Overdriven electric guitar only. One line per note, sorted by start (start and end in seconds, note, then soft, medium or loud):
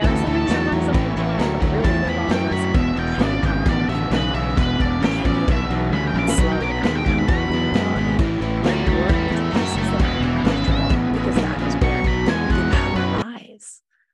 0.02 0.23 A2 medium
0.02 0.24 E3 medium
0.25 0.46 A2 medium
0.25 0.46 E3 medium
0.47 0.69 A2 medium
0.47 0.69 F#3 loud
0.72 0.91 A2 medium
0.72 0.92 F#3 medium
0.92 1.14 A2 medium
0.92 1.14 E3 loud
1.17 1.37 A2 medium
1.17 1.38 E3 medium
1.38 1.59 A2 medium
1.38 1.59 F#3 loud
1.60 1.81 A2 medium
1.60 1.82 F#3 medium
1.83 2.03 A2 medium
1.83 2.03 E3 medium
2.04 2.26 A2 medium
2.04 2.26 E3 medium
2.28 2.49 A2 medium
2.28 2.50 F#3 loud
2.51 2.72 A2 medium
2.51 2.72 F#3 medium
2.74 2.95 E2 medium
2.74 2.96 B2 loud
2.96 3.18 E2 medium
2.96 3.18 B2 medium
3.19 3.40 E2 medium
3.19 3.41 C#3 loud
3.42 3.63 E2 medium
3.42 3.63 C#3 medium
3.65 3.86 E2 medium
3.65 3.87 B2 medium
3.89 4.09 E2 medium
3.89 4.09 B2 medium
4.13 4.33 E2 medium
4.13 4.33 C#3 loud
4.34 4.54 E2 medium
4.34 4.54 C#3 medium
4.55 4.76 E2 medium
4.55 4.77 B2 loud
4.79 4.99 E2 medium
4.79 4.99 B2 medium
5.01 5.22 E2 medium
5.01 5.22 C#3 loud
5.25 5.45 E2 medium
5.25 5.46 C#3 medium
5.48 5.68 E2 medium
5.48 5.68 B2 loud
5.70 5.90 E2 medium
5.70 5.91 B2 medium
5.92 6.13 E2 loud
5.92 6.13 C#3 medium
6.15 6.36 E2 medium
6.15 6.36 C#3 medium
6.39 6.59 B2 medium
6.39 6.59 F#3 medium
6.62 6.81 B2 medium
6.62 6.82 F#3 medium
6.83 7.03 B2 medium
6.83 7.04 G#3 loud
7.07 7.27 B2 medium
7.07 7.27 G#3 medium
7.28 7.49 B2 medium
7.28 7.49 F#3 medium
7.53 7.73 B2 medium
7.53 7.73 F#3 medium
7.75 7.95 B2 medium
7.75 7.95 G#3 loud
7.97 8.17 B2 medium
7.97 8.17 G#3 medium
8.19 8.39 A2 medium
8.19 8.39 E3 medium
8.41 8.62 A2 medium
8.41 8.62 E3 medium
8.63 8.84 A2 medium
8.63 8.84 F#3 medium
8.85 9.06 A2 medium
8.85 9.07 F#3 medium
9.07 9.29 A2 medium
9.07 9.29 E3 medium
9.30 9.51 A2 medium
9.30 9.52 E3 medium
9.52 9.74 A2 loud
9.52 9.74 F#3 loud
9.78 9.98 A2 medium
9.78 9.98 F#3 medium
10.00 10.21 E2 medium
10.00 10.21 B2 loud
10.23 10.43 E2 medium
10.23 10.44 B2 medium
10.44 10.65 E2 loud
10.44 10.66 C#3 loud
10.66 10.88 E2 medium
10.66 10.88 C#3 medium
10.90 11.11 E2 medium
10.90 11.12 B2 loud
11.15 11.35 E2 medium
11.15 11.35 B2 medium
11.36 11.57 E2 medium
11.36 11.57 C#3 medium
11.58 11.79 E2 medium
11.58 11.80 C#3 medium
11.81 12.02 B2 loud
11.81 12.02 F#3 loud
12.05 12.25 B2 medium
12.05 12.25 F#3 medium
12.27 12.48 B2 loud
12.27 12.48 G#3 loud
12.49 12.70 B2 medium
12.49 12.71 G#3 medium
12.73 12.94 B2 medium
12.73 12.94 F#3 loud
12.96 13.16 B2 medium
12.96 13.17 F#3 medium
13.18 13.22 B2 medium
13.18 13.22 G#3 loud